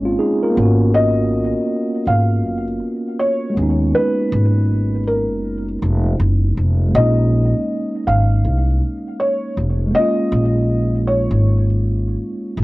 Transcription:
Already playing: G#1 G#3 C#4
0.05 C4 F4
0.19 D#4 G#4
0.43 F4 A#4
0.50 A#3
0.54 G#1 B3
0.58 C#4
0.62 F#4
0.94 D#5
2.07 G#1 F5
2.45 F#1
3.19 C#5
3.50 G#3
3.54 D#2 B3
3.58 C#4
3.63 D#4
3.95 B4
4.32 G#1
5.07 A#4
5.31 F#1
5.82 F1
6.20 F#1
6.57 F1
6.88 G#3
6.92 A#1 A#3 D#5
6.96 C#4
7.00 D#4
8.07 G#1 F5
8.45 C2
9.20 C#5
9.57 F1
9.87 G#3
9.91 A#3 D#5
9.95 C#4
9.99 F4
10.32 A#1
11.07 C#5
11.31 G#1
12.57 G#1

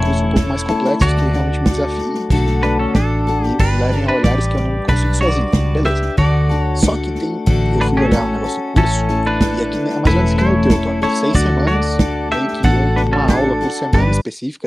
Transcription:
Already playing: E1 A2 E3 A3 C#4 E4 A4 C#5
0.04 snare
0.36 A3 C#4 E4 A4, kick, snare, hi-hat pedal
0.69 A3 C#4 E4 A4, snare
0.84 snare
1.01 D2 D3 A3 D4 F#4 A4 D5, kick, snare
1.17 snare
1.33 D4 F#4 A4, snare
1.66 A3 D4 F#4 A4, kick, snare, hi-hat pedal
1.98 snare
2.14 snare
2.30 B1 D3 A3 D4 F#4 A4, kick, snare
2.47 snare
2.63 D4 B4, snare
2.79 C#4 A4
2.95 A1 A3 D4 F#4 A4, kick, snare, hi-hat pedal
3.27 D4 F#4 A4, snare
3.43 G4, snare
3.59 G1 G3 D4 G4 B4, kick, snare, crash
3.91 D4 G4 B4, snare
4.08 D4 B4
4.24 A1 G3 D4 G4 B4 D5, kick, snare, hi-hat pedal
4.56 snare
4.88 B1 G3 D4 B4, kick, snare
5.21 F#4 D5, snare
5.52 C#2 G3 D4 B4, kick, snare, hi-hat pedal
5.85 D4 G4 B4 E5, snare
6.02 snare
6.17 D2 D3 A3 D4 F#4 A4 D5, kick, snare
6.49 D4 F#4 A4, snare
6.61 C#5
6.81 A3 D4 F#4 A4, kick, snare, hi-hat pedal
7.15 snare
7.46 A1 D3 A3 D4 F#4 A4, kick, snare
7.80 D4 B4, snare
7.97 C#4 A4
8.11 A3 F#4 A4, kick, snare, hi-hat pedal
8.44 F#4 A4, snare
8.76 A1 A2 E3 A3 C#4 E4 A4, kick, snare
9.09 A3 C#4 E4 A4, snare
9.26 D4 B4
9.41 A3 E4 A4, kick, snare, hi-hat pedal
9.73 snare
9.90 snare
10.05 E1 A2 E3 A3 C#4 E4 A4 B4, kick, snare
10.38 E4 C#5, snare
10.70 A3 C#4 E4 A4, kick, snare, hi-hat pedal
11.02 A3 C#4 E4 A4 C#5, snare
11.34 D2 D3 A3 D4 F#4 A4 D5, kick, snare
11.67 F#4 D5, snare
11.99 A3 D4 A4, kick, snare, hi-hat pedal
12.32 G4 E5, snare
12.48 snare
12.63 A1 D3 A3 D4 F#4 A4 F#5, kick, snare
12.96 D4 B4, snare
13.13 C#4 A4
13.28 A3 D4 F#4 A4, kick, snare, hi-hat pedal
13.61 D4 F#4 A4, snare
13.93 G1 G3 D4 G4 B4, kick, snare

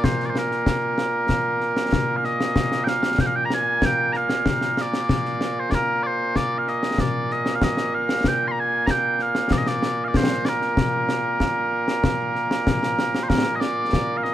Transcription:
Already playing: A#2 A#3
0.04 C5, concert bass drum, snare
0.20 snare
0.25 D5
0.30 C5
0.35 A#4, snare
0.51 snare
0.66 concert bass drum, snare
0.98 snare
1.29 concert bass drum, snare
1.61 snare
1.77 snare
1.93 concert bass drum, snare
2.16 F5
2.24 D#5, snare
2.41 snare
2.56 concert bass drum, snare
2.72 snare
2.84 F5 G5, snare
3.03 snare
3.18 G5, concert bass drum, snare
3.26 F5
3.36 G5
3.45 A#5
3.50 G#5, snare
3.82 G5, concert bass drum, snare
4.13 F5 A#5, snare
4.29 snare
4.46 concert bass drum, snare
4.61 snare
4.77 D5, snare
4.93 snare
5.09 concert bass drum, snare
5.25 snare
5.41 snare
5.60 C5
5.71 A#4 D5, concert bass drum, snare
6.03 C5 D5
6.36 D5, concert bass drum, snare
6.58 F5
6.67 D#5, snare
6.83 snare
6.98 D5, concert bass drum, snare
7.30 D#5, snare
7.46 snare
7.55 F5
7.62 D#5, concert bass drum, snare
7.77 snare
7.94 F5
8.09 snare
8.24 G5, concert bass drum, snare
8.48 A#5 C6
8.60 G#5
8.86 A#5, concert bass drum, snare
8.91 G5
9.19 F5, snare
9.35 snare
9.51 D5, concert bass drum, snare
9.57 D#5
9.66 D5, snare
9.83 snare
10.04 D5 F5
10.14 C5, concert bass drum, snare
10.30 snare
10.45 A#4 D5, snare
10.61 snare
10.77 concert bass drum, snare
11.09 snare
11.40 concert bass drum, snare
11.88 snare
12.04 concert bass drum, snare
12.35 snare
12.51 snare
12.67 concert bass drum, snare
12.83 snare
12.99 snare
13.15 snare
13.23 C5
13.29 A#4, concert bass drum, snare
13.55 D#5
13.60 D5, snare
13.93 concert bass drum, snare
14.17 F5
14.23 D#5, snare

